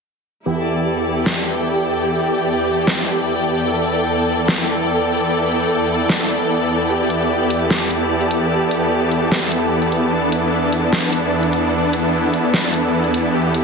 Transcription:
0.46 supersaw synth E2 E3 B3 G4, string section E4
0.52 string section A4
0.61 string section D5
1.23 string section G5, snare
2.87 snare
3.68 supersaw synth A4
4.48 snare
6.09 snare
6.90 supersaw synth G4
7.10 closed hi-hat
7.50 closed hi-hat
7.67 string section A5, snare
7.91 closed hi-hat
8.21 closed hi-hat
8.31 closed hi-hat
8.71 closed hi-hat
9.11 closed hi-hat
9.32 snare
9.52 closed hi-hat
9.82 closed hi-hat
9.92 closed hi-hat
10.12 supersaw synth D4
10.32 closed hi-hat
10.73 closed hi-hat
10.93 snare
11.13 closed hi-hat
11.43 closed hi-hat
11.53 closed hi-hat
11.93 closed hi-hat
12.34 closed hi-hat
12.54 snare
12.74 closed hi-hat
13.04 closed hi-hat
13.14 closed hi-hat
13.34 supersaw synth G4
13.54 closed hi-hat

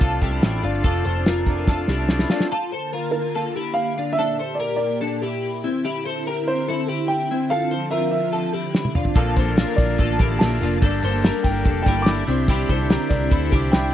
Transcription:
Already playing: clean electric guitar A3 C4 D4 A4, transistor combo organ D4 F4 A4
0.01 picked electric bass C2, clean electric guitar F4 A4, kick, closed hi-hat
0.21 picked electric bass C2, clean electric guitar E4 G4, kick, snare, closed hi-hat
0.31 clean electric guitar C4 D4 A4
0.42 picked electric bass A1, clean electric guitar A3 C4 D4 A4, snare, closed hi-hat
0.62 picked electric bass G1, clean electric guitar A3 C4 D4 F4 A4, closed hi-hat
0.83 picked electric bass F1, clean electric guitar F3 A3 C4 D4 F4 A4, kick, closed hi-hat
1.05 picked electric bass F1, clean electric guitar A4 C5, closed hi-hat
1.16 clean electric guitar C4 D4 A4
1.26 clean electric guitar F4 A#4, snare, closed hi-hat
1.46 clean electric guitar A3 C4 D4 A4, kick, closed hi-hat
1.68 clean electric guitar F4 A4, kick, snare
1.88 picked electric bass C2, clean electric guitar E4 G4, snare
1.98 clean electric guitar C4 D4 A4
2.08 clean electric guitar A3 C4 D4 A4, snare
2.19 snare
2.30 clean electric guitar A3 C4 D4 F4 A4, snare
2.40 snare
2.50 string machine D3 A#3 A5, clean electric guitar F4 A4
2.72 clean electric guitar A4 C5
2.93 clean electric guitar F4 A#4
3.11 upright piano A#4
3.35 clean electric guitar F4 A4
3.56 clean electric guitar E4 G4
3.74 upright piano F5
3.98 clean electric guitar D4 F4
4.13 upright piano E5
4.17 string machine A#2 A#3 G4, clean electric guitar D4 A4
4.39 clean electric guitar A4 C5
4.55 upright piano D5
4.60 clean electric guitar G4 A#4
4.76 upright piano D5
5.01 clean electric guitar D4 A4
5.22 clean electric guitar E4 G4
5.64 string machine D3 C4 E4, clean electric guitar C4 E4
5.85 clean electric guitar E4 G4
6.05 clean electric guitar A4 C5
6.27 clean electric guitar G4 A#4
6.48 upright piano C5
6.69 clean electric guitar E4 A4
6.88 clean electric guitar E4 G4
7.08 upright piano G5
7.31 clean electric guitar C4 E4
7.50 string machine F3, clean electric guitar F4 A4, upright piano F5
7.71 clean electric guitar A4 C5
7.91 clean electric guitar F4 A#4, upright piano E5
8.11 upright piano E5
8.33 clean electric guitar F4 A4
8.54 clean electric guitar E4 G4
8.75 snare
8.85 high tom
8.95 clean electric guitar D4 F4, mid tom
9.05 floor tom
9.15 picked electric bass A#1, clean electric guitar A#2 D3 F3 A#3 D4 F4 A4, transistor combo organ A#3 D4 F4 A4, string machine A#3 A5, kick, open hi-hat
9.36 picked electric bass A#1, clean electric guitar A4 C5, kick, hi-hat pedal, open hi-hat
9.47 clean electric guitar F3 A#3 D4 A4
9.57 clean electric guitar F4 A#4, snare, hi-hat pedal, open hi-hat
9.76 picked electric bass A#1, upright piano D5, kick, hi-hat pedal, open hi-hat
9.98 picked electric bass A1, clean electric guitar F4 A4, kick, hi-hat pedal, open hi-hat
10.19 picked electric bass A1, clean electric guitar F3 A#3 D4 E4 G4 A4, kick, snare, hi-hat pedal, open hi-hat
10.39 picked electric bass A#1, clean electric guitar F3 A#3 D4, upright piano A5, snare, hi-hat pedal, open hi-hat
10.44 clean electric guitar A4
10.60 picked electric bass F1, clean electric guitar F3 A#3 D4 F4 A4, hi-hat pedal, open hi-hat
10.81 picked electric bass G1, clean electric guitar G2 D3 G3 A#3 D4 A4, string machine G3, transistor combo organ A#3 D4 G4 A4, kick, hi-hat pedal, open hi-hat
11.02 picked electric bass G1, clean electric guitar A4 C5, hi-hat pedal, open hi-hat
11.12 clean electric guitar G3 A#3 D4 A4
11.24 clean electric guitar G4 A#4, snare, hi-hat pedal, open hi-hat
11.43 picked electric bass G1, upright piano G5, kick, hi-hat pedal, open hi-hat
11.65 picked electric bass F1, clean electric guitar D4 A4, kick, hi-hat pedal, open hi-hat
11.83 picked electric bass G1, clean electric guitar G3 A#3, upright piano G5, kick, snare, hi-hat pedal, open hi-hat
11.87 clean electric guitar D4 E4 G4 A4
12.02 clean electric guitar G3, upright piano D6, hi-hat pedal
12.06 clean electric guitar A#3 D4 A4, snare, open hi-hat
12.25 picked electric bass C2, string machine D3 C4 E4, clean electric guitar G3 C4 D4 E4 G4, transistor combo organ D4 E4 G4 C5, hi-hat pedal, open hi-hat
12.48 clean electric guitar C3 G3 D4 E4 G4, kick, hi-hat pedal, open hi-hat
12.69 picked electric bass C2, clean electric guitar A4 C5, kick, hi-hat pedal, open hi-hat
12.78 clean electric guitar D4 E4 G4
12.90 clean electric guitar G4 A#4, snare, hi-hat pedal, open hi-hat
13.09 picked electric bass C2, upright piano D5, kick, hi-hat pedal, open hi-hat
13.31 picked electric bass D2, clean electric guitar E4 A4, kick, hi-hat pedal, open hi-hat
13.52 picked electric bass C2, clean electric guitar G3 D4 E4 G4, kick, snare, hi-hat pedal, open hi-hat
13.71 picked electric bass C2, clean electric guitar G3 D4 E4, upright piano G5, snare, hi-hat pedal, open hi-hat
13.76 clean electric guitar G4

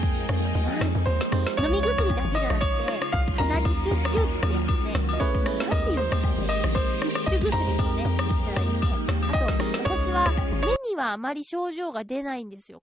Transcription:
Already playing: log drum bass F2, string machine F3 G#3 A#3 D#4 G5, fm electric piano G#3 C4 D#4 A#4 G5, grand piano G#4
0.03 kick, shaker
0.18 shaker
0.29 log drum bass F2, cross-stick, shaker
0.43 shaker
0.55 log drum bass D#2, shaker
0.69 shaker
0.81 log drum bass F2, cross-stick, snare, shaker
0.95 log drum bass F2, shaker
1.06 log drum bass D#2, grand piano C5, shaker
1.21 snare, shaker
1.32 log drum bass F2, fm electric piano G#3 C4 D#4 G4 C5, cross-stick, open hi-hat, shaker
1.46 snare, shaker
1.57 log drum bass C#2, string machine C#3 C#4 F4, fm electric piano G#3 C#4 D#4 F4 C#5, grand piano C#5, kick, high agogo, shaker
1.73 shaker
1.83 grand piano C#5, shaker
1.98 log drum bass C#2, cross-stick, high agogo, shaker
2.10 kick, low woodblock, shaker
2.24 log drum bass G#1, shaker
2.35 grand piano D#5, high agogo, shaker
2.50 log drum bass A#1, cross-stick, shaker
2.61 grand piano C#5, kick, high agogo, shaker
2.75 shaker
2.88 cross-stick, shaker
3.02 cross-stick, high agogo, shaker
3.12 log drum bass C2, grand piano F5, kick, shaker
3.28 kick, shaker
3.38 log drum bass D#2, string machine D#3 F#3 A#3 C#4, fm electric piano F#3 C#4 D#4 F4 A#4, grand piano A#5, open hi-hat, shaker
3.53 log drum bass C#2, shaker
3.65 log drum bass D#2, kick, high agogo, shaker
3.80 shaker
3.91 log drum bass D#2, shaker
4.05 cross-stick, high agogo, shaker
4.17 kick, low woodblock, shaker
4.31 shaker
4.42 log drum bass D#2, cross-stick, high agogo, shaker
4.57 shaker
4.68 kick, high agogo, shaker
4.82 shaker
4.95 log drum bass C#2, cross-stick, snare, shaker
5.09 high agogo, shaker
5.13 grand piano D#5
5.20 string machine C#3 G#3 A3 B3 E4, fm electric piano A3 C#4 E4 G#4 B4, grand piano C#5, kick, shaker
5.34 kick, shaker
5.46 fm electric piano A3 C#4 E4 G#4 B4, cross-stick, open hi-hat, shaker
5.60 snare, shaker
5.71 log drum bass D#2, string machine D#3 A#3 C4 G4, fm electric piano G#3 C4 D#4 G4 A#4, grand piano D#5, kick, high agogo, shaker
5.87 shaker
5.97 grand piano C5, shaker
6.12 log drum bass D#2, cross-stick, high agogo, shaker
6.24 kick, low woodblock, shaker
6.38 log drum bass G#1, shaker
6.49 grand piano D#5, high agogo, shaker
6.64 log drum bass A#1, cross-stick, shaker
6.75 grand piano C5, kick, high agogo, shaker
6.89 shaker
7.01 cross-stick, shaker
7.15 cross-stick, high agogo, shaker
7.26 log drum bass C2, grand piano D#5, kick, shaker
7.41 kick, shaker
7.52 log drum bass F2, fm electric piano G#3 C4 D#4 G4 C5, grand piano A#5, open hi-hat, shaker
7.67 log drum bass D#2, shaker
7.78 log drum bass F2, string machine F3 G#3 A#3 D#4, fm electric piano G#3 C4 D#4 G4 G#4, kick, high agogo, shaker
7.86 fm electric piano A#4
7.93 shaker
8.05 log drum bass F2, shaker
8.19 cross-stick, high agogo, shaker
8.31 kick, shaker
8.45 shaker
8.56 log drum bass F2, cross-stick, high agogo, shaker
8.71 shaker
8.82 kick, high agogo, shaker
8.96 shaker
9.08 log drum bass D#2, cross-stick, snare, shaker
9.22 high agogo, shaker
9.33 grand piano D#5, kick, low woodblock, shaker
9.48 kick, snare, shaker
9.59 fm electric piano G#3 C4 D#4 G4 A#4, cross-stick, open hi-hat, shaker
9.73 snare, shaker
9.85 log drum bass C#2, string machine C#3 C#4 F4, fm electric piano G#3 C#4 D#4 F4 C#5, grand piano C#5, kick, high agogo, shaker
10.00 shaker
10.12 shaker
10.26 log drum bass C#2, cross-stick, high agogo, shaker
10.37 kick, low woodblock, shaker
10.52 log drum bass G#1, shaker
10.63 grand piano C#5, high agogo, shaker

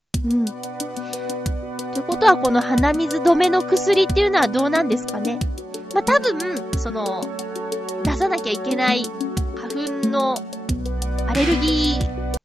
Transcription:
0.14 analog synth pad B3 B4 D5 F#5, synth arpeggio sound B3, kick, closed hi-hat
0.31 synth arpeggio sound B4, closed hi-hat
0.47 synth arpeggio sound F#5, closed hi-hat
0.63 synth arpeggio sound D5, closed hi-hat
0.80 synth arpeggio sound D4, closed hi-hat
0.97 synth arpeggio sound B3, closed hi-hat
1.13 synth arpeggio sound B4, closed hi-hat
1.29 synth arpeggio sound D4, closed hi-hat
1.46 synth arpeggio sound F#5, kick, closed hi-hat
1.62 synth arpeggio sound F#4
1.79 synth arpeggio sound B4, closed hi-hat
1.95 synth arpeggio sound D5, closed hi-hat
2.12 synth arpeggio sound B3, closed hi-hat
2.28 synth arpeggio sound B4, closed hi-hat
2.45 synth arpeggio sound F#5, closed hi-hat
2.61 synth arpeggio sound D5, closed hi-hat
2.78 synth arpeggio sound D4, kick, closed hi-hat
2.94 synth arpeggio sound B3, closed hi-hat
3.11 synth arpeggio sound B4, closed hi-hat
3.27 synth arpeggio sound D4, closed hi-hat
3.44 synth arpeggio sound F#5, closed hi-hat
3.60 synth arpeggio sound F#4, closed hi-hat
3.77 synth arpeggio sound B4, closed hi-hat
3.93 synth arpeggio sound D5, closed hi-hat
4.09 synth arpeggio sound B3, kick, closed hi-hat
4.26 synth arpeggio sound B4
4.42 synth arpeggio sound F#5, closed hi-hat
4.59 synth arpeggio sound D5, closed hi-hat
4.75 synth arpeggio sound D4, closed hi-hat
4.92 synth arpeggio sound B3, closed hi-hat
5.08 synth arpeggio sound B4, closed hi-hat
5.25 synth arpeggio sound D4, closed hi-hat
5.41 analog synth pad F#4 A4 C#5, synth arpeggio sound F#5, kick, closed hi-hat
5.58 synth arpeggio sound F#4, closed hi-hat
5.74 synth arpeggio sound A4, closed hi-hat
5.91 synth arpeggio sound C#5, closed hi-hat
6.07 synth arpeggio sound A3, closed hi-hat
6.24 synth arpeggio sound A4, closed hi-hat
6.40 synth arpeggio sound F#5, closed hi-hat
6.57 synth arpeggio sound C#5, closed hi-hat
6.73 synth arpeggio sound C#4, kick, closed hi-hat
6.89 synth arpeggio sound A3
7.06 synth arpeggio sound A4, closed hi-hat
7.22 synth arpeggio sound C#4, closed hi-hat
7.39 synth arpeggio sound F#5, closed hi-hat
7.56 synth arpeggio sound F#4, closed hi-hat
7.72 synth arpeggio sound A4, closed hi-hat
7.88 synth arpeggio sound C#5, closed hi-hat
8.05 synth arpeggio sound A3, kick, closed hi-hat
8.21 synth arpeggio sound A4, closed hi-hat
8.38 synth arpeggio sound F#5, closed hi-hat
8.54 synth arpeggio sound C#5, closed hi-hat
8.71 synth arpeggio sound C#4, closed hi-hat
8.87 synth arpeggio sound A3, closed hi-hat
9.04 synth arpeggio sound A4, closed hi-hat
9.20 synth arpeggio sound C#4, closed hi-hat
9.37 synth arpeggio sound F#5, kick, closed hi-hat
9.54 synth arpeggio sound F#4
9.70 synth arpeggio sound A4, closed hi-hat
9.86 synth arpeggio sound C#5, closed hi-hat
10.03 synth arpeggio sound A3, closed hi-hat
10.20 synth arpeggio sound A4, closed hi-hat
10.36 synth arpeggio sound F#5, closed hi-hat
10.53 synth arpeggio sound C#5, closed hi-hat
10.69 analog synth bass B1, synth arpeggio sound B3, analog synth pad B3 B4 D5 F#5, kick, closed hi-hat
10.85 synth arpeggio sound B4, closed hi-hat
11.02 synth arpeggio sound F#5, closed hi-hat
11.18 synth arpeggio sound D5, closed hi-hat
11.35 synth arpeggio sound D4, snare, closed hi-hat
11.51 synth arpeggio sound B3, closed hi-hat
11.68 synth arpeggio sound B4, closed hi-hat
11.84 synth arpeggio sound D4, closed hi-hat
12.01 synth arpeggio sound F#5, kick, closed hi-hat
12.17 synth arpeggio sound F#4
12.34 synth arpeggio sound B4, closed hi-hat

